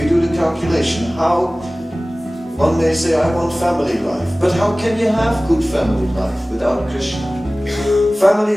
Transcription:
Already playing: steel-string acoustic guitar E3 F#3 B3
0.00 fingered electric bass E1, steel-string acoustic guitar E4 F#4
0.30 steel-string acoustic guitar F#3 B3 E4 F#4
0.49 steel-string acoustic guitar B3 E4 F#4
0.62 fingered electric bass E1, steel-string acoustic guitar E3 F#3 B3 E4 F#4
0.95 steel-string acoustic guitar F#3 B3 E4 F#4
1.47 steel-string acoustic guitar B3 E4 F#4
1.60 fingered electric bass F#1, steel-string acoustic guitar F#3 B3 E4 F#4
1.78 steel-string acoustic guitar B3 E4 F#4
1.91 steel-string acoustic guitar E3 F#3 B3 E4 F#4
2.25 steel-string acoustic guitar F#3 B3 E4 F#4
2.45 steel-string acoustic guitar B3 E4 F#4
2.57 fingered electric bass E1, steel-string acoustic guitar E3 F#3 B3 E4 F#4
2.89 steel-string acoustic guitar F#3 B3 E4 F#4
3.09 steel-string acoustic guitar B3 E4 F#4
3.22 fingered electric bass E1, steel-string acoustic guitar E3 F#3 B3 E4 F#4
3.54 steel-string acoustic guitar F#3 B3 E4 F#4
4.06 steel-string acoustic guitar B3 E4 F#4
4.19 fingered electric bass F#1, steel-string acoustic guitar F#3 B3 E4 F#4
4.38 steel-string acoustic guitar B3 E4 F#4
4.51 steel-string acoustic guitar E3 F#3 B3 E4 F#4
4.84 steel-string acoustic guitar F#3 B3 E4 F#4
5.16 fingered electric bass B1, steel-string acoustic guitar B2 D#3 F#3 B3 C#4 F#4
5.48 steel-string acoustic guitar F#3 B3 C#4 F#4
5.68 steel-string acoustic guitar F#3 B3 C#4 F#4
5.81 fingered electric bass B1, steel-string acoustic guitar B2 D#3 F#3 B3 C#4 F#4
6.13 steel-string acoustic guitar F#3 B3 C#4 F#4
6.65 steel-string acoustic guitar F#3 B3 C#4 F#4
6.78 fingered electric bass C#2, steel-string acoustic guitar F#3 B3 C#4 F#4
6.97 steel-string acoustic guitar F#3 B3 C#4 F#4
7.11 steel-string acoustic guitar B2 D#3 F#3 B3 C#4 F#4
7.44 fingered electric bass C#2, steel-string acoustic guitar G#3 C#4 E4 G#4
7.77 steel-string acoustic guitar C#3 G#3 C#4 E4 G#4
8.08 steel-string acoustic guitar G#3 C#4 E4 G#4
8.27 steel-string acoustic guitar C#4 E4 G#4

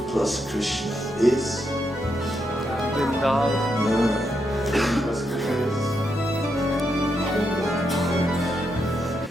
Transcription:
Already playing: timpani C#3, harp C#3 A3 F#4 A4, violin section A4, flute section A5
0.12 double bass section C#2, cello section C#3, viola section F#3 F#4, french horn section A3, harp F#4, violin section A4
0.31 double bass section C#2, cello section C#3, viola section F#3 F#4, french horn section F#3, violin section A4, harp A4
0.49 double bass section C#2, timpani C#3, harp C#3, cello section C#3, french horn section F#3 G#3, viola section G#3 F4, oboe F#4, violin section F#4 G#4 F#5
0.59 timpani C#3
0.67 double bass section C#2, timpani C#3, viola section G#3 F4, french horn section A3, harp F4 G#4, violin section G#4
0.72 cello section C#3, timpani C#3
0.83 timpani C#3
0.88 double bass section F#1, harp F#2, cello section F#2, french horn section G#3, bassoon A3, viola section A3 A4, oboe G#4, violin section G#4 G#5, clarinet C#5, flute section F#6
1.09 harp C#3
1.17 french horn section A3, oboe A4, violin section A4 A5
1.29 harp C#4
1.49 harp D4
1.57 french horn section B3, violin section B4 B5, oboe B4
1.65 bassoon A3, french horn section C#4, harp C#4, violin section C#5 C#6, oboe C#5, clarinet C#5, flute section F#6
1.86 harp C#3
1.94 french horn section B3, violin section B4 B5, oboe B4
2.02 double bass section E1, cello section E2, harp E2, timpani E2, viola section G#3 E4, bassoon G#3, clarinet B4, flute section E6
2.21 harp B2, french horn section A3, oboe A4, violin section A4 A5
2.38 french horn section G#3, bassoon G#3, harp E4, violin section G#4 G#5, oboe G#4, clarinet B4, flute section E6
2.60 harp F#4
2.67 french horn section F#3, oboe F#4, violin section F#4 F#5
2.75 french horn section G#3, bassoon G#3, harp E4, oboe G#4, violin section G#4 G#5, clarinet B4, flute section E6
2.94 harp B2, french horn section B3, oboe B4, violin section B4 B5
3.12 double bass section A1, harp A2, cello section A2, french horn section A3, viola section A3 C#4, bassoon A3, oboe A4, violin section A4 A5, clarinet C#5, flute section E6
3.33 harp E3
3.40 french horn section B3, oboe B4, violin section B4 B5
3.51 bassoon G#3, harp E4
3.70 harp F#4
3.77 french horn section C#4, oboe C#5, violin section C#5 C#6
3.86 double bass section B1, cello section B2, harp B2, bassoon F#3, viola section F#3 D4, french horn section A3, oboe A4, violin section A4 A5, clarinet D5, flute section F#6
4.08 harp F#4
4.25 double bass section C#2, cello section C#3, harp C#3, bassoon G#3, french horn section G#3, viola section F#4, oboe G#4, clarinet C#5, violin section G#5, flute section F#6
4.29 violin section G#4
4.46 harp G#3
4.66 harp C#4
4.84 harp D4
5.02 harp C#3, viola section G#3 F4, bassoon G#3, clarinet C#5, flute section F6
5.23 harp F4 G#4
5.41 double bass section G#1, harp G#2, cello section G#2, bassoon B3, french horn section B3, viola section B3 E4, oboe B4, violin section B4 B5, clarinet E5, flute section E6
5.61 harp G#3
5.68 french horn section C#4, oboe C#5, violin section C#5 C#6
5.79 harp B3
5.98 harp C#4
6.06 french horn section D4, oboe D5, violin section D5 D6
6.15 bassoon B3, harp B3, french horn section E4, clarinet E5, oboe E5, violin section E5 E6, flute section E6
6.35 harp G#3
6.42 french horn section D4, violin section D5 D6, oboe D5
6.51 double bass section F#1, harp F#2, cello section F#2, viola section A3 D4, bassoon A3, french horn section C#4, violin section C#5 C#6, oboe C#5, clarinet D5, flute section F#6
6.71 harp F#3
6.78 french horn section D4, violin section D5 D6, oboe D5
6.89 harp A3
7.07 harp B3
7.15 french horn section E4, violin section E5 E6, oboe E5
7.24 french horn section F#3, harp A3, bassoon A3, violin section F#4 F#5, oboe F#4, clarinet D5, flute section F#6
7.41 harp F#3, french horn section A3, violin section A4 A5, oboe A4
7.61 double bass section F1, harp F2, cello section F2, french horn section G#3, bassoon A3, viola section A3 D4, violin section G#4 G#5, oboe G#4, clarinet D5, flute section F6
7.80 harp F3
7.89 french horn section A3, oboe A4, violin section A4 A5
7.98 harp A3, bassoon A3
8.06 french horn section C#4, violin section C#5 C#6, oboe C#5
8.17 harp B3
8.25 french horn section B3, violin section B4 B5, oboe B4
8.35 harp F2, french horn section A3, bassoon C4, viola section C4 D#4, violin section A4 A5, oboe A4, clarinet D#5, flute section F6
8.55 bassoon B3, harp D#4 A4
8.74 double bass section E1, timpani E2, harp E2, cello section E2, french horn section E3, bassoon A3, viola section A3 C#4, violin section E4 E5, oboe E4, clarinet C#5, flute section E6
8.95 harp E3
9.16 harp C#4

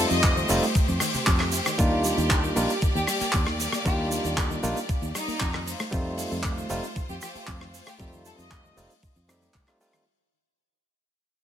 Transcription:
Already playing: tine electric piano G3 A3 C4 D#4 F4, string section A3 G4 C5
0.10 fingered electric bass F2, synth arpeggio sound A3, violin section D#5, shaker
0.24 synth arpeggio sound C3, kick, clap, shaker
0.37 synth arpeggio sound D#3, shaker
0.49 fingered electric bass F1, tine electric piano G3 A3 C4 D#4 F4, synth arpeggio sound A3, open hi-hat, shaker
0.62 synth arpeggio sound A3, shaker
0.75 synth arpeggio sound D#3, kick, shaker
0.88 fingered electric bass F2, synth arpeggio sound D#3, shaker
1.00 synth arpeggio sound D#3, cross-stick, open hi-hat, shaker
1.14 synth arpeggio sound C3, muted fingered electric bass stroke, shaker
1.27 fingered electric bass F2, synth arpeggio sound C3, kick, clap, shaker
1.40 synth arpeggio sound A3, cross-stick, clap
1.52 synth arpeggio sound A3, open hi-hat, shaker
1.54 shaker
1.65 synth arpeggio sound D#3, cross-stick, shaker
1.67 shaker
1.78 fingered electric bass D#2, synth arpeggio sound D3, tine electric piano G3 A#3 D4 D#4 F4, string section A#3 D5, kick, shaker
1.92 synth arpeggio sound D#3
2.04 synth arpeggio sound G3, open hi-hat, shaker
2.06 shaker
2.17 fingered electric bass D#2, synth arpeggio sound A#3, shaker
2.30 synth arpeggio sound D3, kick, clap, shaker
2.44 synth arpeggio sound D#3, shaker
2.56 fingered electric bass A#1, tine electric piano G3 A#3 D4 D#4 F4, synth arpeggio sound A#3, open hi-hat, shaker
2.69 synth arpeggio sound A#3, shaker
2.82 synth arpeggio sound D#3, muted fingered electric bass stroke, kick, shaker
2.95 fingered electric bass D#2, synth arpeggio sound D#3, violin section G4, shaker
3.07 synth arpeggio sound G3, violin section G4, cross-stick, open hi-hat, shaker
3.21 synth arpeggio sound A#3, violin section G4, muted fingered electric bass stroke, shaker
3.33 fingered electric bass D#2, synth arpeggio sound D3, kick, clap, shaker
3.47 synth arpeggio sound D#3, cross-stick
3.60 synth arpeggio sound G3, open hi-hat, shaker
3.72 synth arpeggio sound A#3, cross-stick, open hi-hat, shaker
3.85 fingered electric bass D#2, synth arpeggio sound D3, tine electric piano G3 A#3 D4 D#4 F4, violin section G4, kick, shaker
3.99 synth arpeggio sound D#3
4.11 synth arpeggio sound G3, open hi-hat, shaker
4.24 fingered electric bass D#2, synth arpeggio sound A#3, shaker
4.37 synth arpeggio sound D3, kick, clap, shaker
4.50 synth arpeggio sound D#3, shaker
4.63 fingered electric bass A#1, tine electric piano G3 A#3 D4 D#4 F4, synth arpeggio sound A#3, open hi-hat, shaker
4.76 synth arpeggio sound A#3, shaker
4.89 synth arpeggio sound D#3, kick, shaker
5.02 fingered electric bass D#2, synth arpeggio sound D#3, shaker
5.15 synth arpeggio sound G3, violin section D#4, cross-stick, open hi-hat, shaker
5.28 synth arpeggio sound A#3, muted fingered electric bass stroke, shaker
5.40 fingered electric bass F2, synth arpeggio sound D3, kick, clap, open hi-hat, shaker
5.54 synth arpeggio sound D#3, cross-stick, clap
5.67 synth arpeggio sound F3, string section A3 F4 C5, open hi-hat, shaker
5.79 synth arpeggio sound A3, cross-stick, shaker
5.91 fingered electric bass F2, synth arpeggio sound C3, tine electric piano G3 A3 C4 D#4 F4, kick, shaker
6.06 synth arpeggio sound D#3
6.17 synth arpeggio sound F3, open hi-hat, shaker
6.31 fingered electric bass F2, synth arpeggio sound A3, shaker
6.43 synth arpeggio sound C3, kick, clap, shaker
6.57 synth arpeggio sound D#3, shaker
6.69 fingered electric bass F1, tine electric piano G3 A3 C4 D#4 F4, synth arpeggio sound A3, open hi-hat, shaker
6.83 synth arpeggio sound A3, shaker
6.96 synth arpeggio sound D#3, muted fingered electric bass stroke, kick, shaker
7.09 fingered electric bass F2, synth arpeggio sound D#3, violin section G4, shaker
7.21 synth arpeggio sound F3, violin section G4, cross-stick, open hi-hat, shaker
7.23 shaker
7.35 synth arpeggio sound A3, violin section G4, muted fingered electric bass stroke, shaker
7.47 fingered electric bass F2, synth arpeggio sound C3, kick, clap, shaker
7.61 synth arpeggio sound D#3, cross-stick
7.73 synth arpeggio sound F3, open hi-hat, shaker
7.86 synth arpeggio sound A3, violin section G4, cross-stick, open hi-hat, shaker
7.88 shaker
7.99 fingered electric bass F2, synth arpeggio sound C3, tine electric piano G3 A3 C4 D#4 F4, violin section G4, kick, shaker
8.13 synth arpeggio sound D#3, shaker
8.25 synth arpeggio sound F3, violin section A4, open hi-hat, shaker
8.38 fingered electric bass F2, synth arpeggio sound A3, violin section D#5, shaker
8.51 synth arpeggio sound C3, kick, clap, shaker
8.64 synth arpeggio sound D#3, shaker
8.77 fingered electric bass F1, tine electric piano G3 A3 C4 D#4 F4, synth arpeggio sound A3, open hi-hat, shaker
8.90 synth arpeggio sound A3, shaker
9.02 synth arpeggio sound D#3, kick, shaker
9.16 fingered electric bass F2, synth arpeggio sound D#3, shaker
9.28 tine electric piano G3 A3 C4 D#4 G4, synth arpeggio sound C4, cross-stick, open hi-hat, shaker
9.42 synth arpeggio sound F3, shaker
9.54 fingered electric bass C2, synth arpeggio sound A3, kick, clap, open hi-hat, shaker
9.67 tine electric piano G3 A3 C4 D#4 F4, synth arpeggio sound F4, cross-stick, clap, shaker
9.80 tine electric piano G3 A3 C4 D#4 F4, synth arpeggio sound A3, open hi-hat, shaker
9.93 synth arpeggio sound D#3, cross-stick, shaker

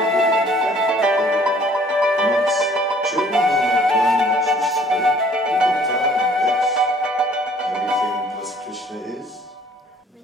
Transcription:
Already playing: quena E5
0.04 charango E4 A4 A5
0.19 charango E4 A4 E5 A5
0.32 charango E4 A4 C#5 E5 A5
0.46 charango E4 A4 E5 A5, quena F#5
0.61 charango E4 A4 A5
0.74 charango E4 A4 E5 A5, quena E5
0.88 charango E4 A4 C#5 E5 A5
0.98 quena D5 E5
1.02 charango G4 B4 D5 G5 B5
1.18 charango B4 D5 B5
1.32 charango B4 D5 G5 B5
1.46 charango G4 B4 D5 G5 B5
1.60 charango B4 D5 G5 B5, quena D5
1.69 quena D5 E5
1.75 charango B4 D5 B5
1.89 charango B4 D5 G5 B5
2.02 charango G4 B4 D5 G5 B5
2.18 charango G4 B4 D5 G5 B5
2.32 charango B4 D5 B5
2.47 charango B4 D5 G5 B5
2.60 charango G4 B4 D5 G5 B5
2.75 charango B4 D5 G5 B5
2.90 charango B4 D5 B5
3.03 charango B4 D5 G5 B5
3.18 charango G4 B4 D5 G5 B5
3.33 charango A4 D5 F#5, quena F#5
3.46 charango D5 F#5
3.61 charango A4 D5 F#5
3.75 charango A4 D5 F#5
3.90 charango A4 D5 F#5, quena A5
4.04 charango D5 F#5
4.18 charango A4 D5 F#5, quena F#5
4.32 charango A4 D5 F#5
4.46 charango A4 D5 F#5, quena F#5
4.60 charango D5 F#5, quena A5
4.75 charango A4 D5 F#5
4.90 charango A4 D5 F#5, quena F#5
5.04 charango A4 D5 F#5
5.18 charango D5 F#5, quena E5
5.32 charango A4 D5 F#5
5.46 charango A4 D5 F#5, quena F#5
5.60 charango B4 D5 F#5
5.75 charango D5 F#5
5.88 charango B4 D5 F#5
6.03 charango B4 D5 F#5
6.18 charango B4 D5 F#5
6.33 charango D5 F#5
6.47 charango B4 D5 F#5
6.62 charango B4 D5 F#5
6.76 charango B4 D5 F#5
6.89 charango D5 F#5
7.03 charango B4 D5 F#5
7.19 charango B4 D5 F#5
7.32 charango B4 D5 F#5
7.46 charango D5 F#5
7.59 charango B4 D5 F#5
7.74 charango B4 D5 F#5
7.88 charango B4 D5 F#5, quena B5

